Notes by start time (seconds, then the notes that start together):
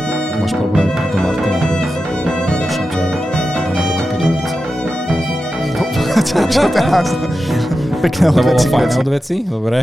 Already playing: D#5 F#5
0.06 B3 D#4 F#4 B4
0.12 darbuka tek
0.30 A2, darbuka tek
0.45 darbuka tek
0.50 F#2 B3 D#4 F#4 B4, darbuka tek
0.66 darbuka tek
0.73 E2 B4 E5, darbuka dum
0.87 C5 E5
0.93 B3 E4 G4 B4
0.97 darbuka tek
1.08 B4 D#5, darbuka tek
1.17 B1 B4 E5, darbuka tek
1.38 B3 E4 G4 B4 C5 E5, darbuka tek
1.51 E5 G5, darbuka tek
1.61 E2 B4 E5, darbuka dum
1.82 B3 E4 G4 B4 D#5, darbuka tek
1.95 C5 E5, darbuka tek
2.04 B1 B4 F#5, darbuka tek
2.25 B3 E4 G4 B4 C5 E5, darbuka tek
2.39 darbuka tek
2.47 B1 D#5 F#5, darbuka dum
2.60 C5 D#5 E5 F#5
2.68 B3 D#4 F#4 B4 C5 E5, darbuka tek
2.81 B4 D#5, darbuka tek
2.90 F#2 D#5 F#5, darbuka tek
3.12 B3 D#4 F#4 B4 D#5, darbuka tek
3.23 C5 E5, darbuka tek
3.32 B1 D#5 F#5, darbuka dum
3.46 darbuka tek
3.54 B3 D#4 F#4 B4 C5 E5, darbuka tek
3.65 B4 D#5
3.69 darbuka tek
3.74 F#2 D#5 G5, darbuka tek
3.89 darbuka tek
3.98 B3 D#4 F#4 B4 D#5 F#5, darbuka tek
4.12 darbuka tek
4.19 E2 E5 G5, darbuka dum
4.31 G5
4.35 E5
4.41 B3 E4 G4 B4
4.45 darbuka tek
4.53 C5 E5, darbuka tek
4.63 B1 B4 F#5, darbuka tek
4.84 B3 E4 G4 B4 D#5 F#5, darbuka tek
5.00 darbuka tek
5.06 E2 E5 G5, darbuka dum
5.21 E5 G5
5.28 B3 E4 G4 B4
5.41 D#5 F#5, darbuka tek
5.50 B1 E5 G5, darbuka tek
5.73 B3 E4 G4 B4 E5 G5, darbuka tek
5.86 darbuka tek
5.94 B1 B4 E5, darbuka dum
6.07 C5 E5
6.17 B3 D#4 F#4 B4, darbuka tek
6.29 B4 C5 D#5 E5, darbuka tek
6.33 B4 D#5
6.38 F#2 B4 E5, darbuka tek
6.61 B3 D#4 F#4 B4 C5 E5, darbuka tek
6.75 darbuka tek
6.82 B1 B4 D#5, darbuka dum
6.97 darbuka tek
7.03 B3 D#4 F#4 B4, darbuka tek
7.19 darbuka dum
7.26 F#2, darbuka dum
7.40 darbuka dum
7.47 B3 D#4 F#4 B4, darbuka tek
7.64 darbuka tek
7.70 B1, darbuka dum
7.90 B3 D#4 F#4 B4, darbuka tek
8.14 F#2, darbuka tek
8.33 B3 D#4 F#4 B4 D#5
8.38 darbuka tek
8.48 darbuka tek
8.56 B1, darbuka dum
8.77 B3 D#4 F#4 B4 E5, darbuka tek
8.91 darbuka tek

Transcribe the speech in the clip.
Ak máš problémy, príď do Martina, my s uh, Milošom ťa uh, dáme dokopy na ulici. Čo, čo teraz? Pekné To bolo odveci fajné veci. od veci, dobre.